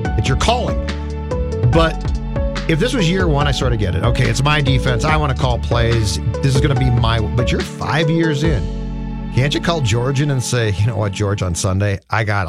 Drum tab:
CC |------------------------------------------------|------------------------------------------------|------------------------------------------------|------------------------------------------------|
HH |x-----------x-----------x-----x-----x-----x-----|x-----x-x-x-x-----------x-----------x-----x-----|x-----------x-----------x-----x-x-x-x-----x-----|x-----x-x-x-x-----------x-----------x-----x-----|
CP |------------------------x-----------------------|------------------------x-----------------------|------------------------x-----------------------|------------------------x-----------------------|
SD |------------------------o-----------------------|------------------------o-----------------------|------------------------o-----------------------|------------------------o-----------------------|
BD |o-----o-----------o-----------------o--------o--|o--------o--------o-----------------------o-----|o-----o-----------o-----------------o-----------|o--------o--------o-----------------------o-----|

CC |------------------------------------------------|x-----------------------------------------------|------------------------------------------------|
HH |x-----------x-----------x-----x-----x-----x-----|------------------------------------------------|------------------------------------------------|
CP |------------------------x-----------------------|------------------------------------------------|------------------------------------------------|
SD |------------------------o-----------------------|------------------------------------------------|------------------------------------------------|
BD |o-----o-----------o-----------------------------|o-----------------------------------------------|------------------------------------------------|